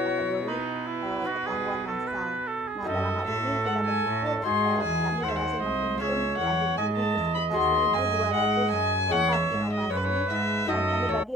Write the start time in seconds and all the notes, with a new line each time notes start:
Already playing: B2 B3 E4 F#4 C#5
0.47 D#4 B4
0.86 E4
1.22 B3 D#4 F#4
1.27 B2
1.46 G#4
1.87 A4
2.07 B4
2.47 A4
2.68 G#4
2.83 A3 D#4 F#4
2.87 F#2 A4 D#5
3.27 A2 E5
3.66 G#2 F#5
3.85 G#5
4.07 A2
4.26 A5
4.42 G#2 G#3 D#4 F#4 G#4 C6
4.46 G#2
4.82 E2 G#5
5.22 D#2 C5 F#5
5.29 E5
5.36 F#5
5.61 C2 D#5
5.98 C#2 G#3 C#4 G#4 C#5 E5
6.38 E2 F#5
6.77 G#2 D#5 G#5
6.96 A5
7.17 E2
7.35 B5
7.51 G#3 F#4 G#4 C6
7.56 D#2
7.93 F#2 G#5
8.33 G#2 F#5
8.71 F#2 G#5
9.08 G#3 C#4 G#4 C#5
9.12 E2 F#5
9.32 E5
9.51 G#2
9.73 D#5
9.90 F#2 B4 C#5
9.97 B4
10.04 C#5
10.30 G#2 E5
10.65 A3 D#4 F#4 A4 D#5
10.69 F#2
11.08 D#2 C#5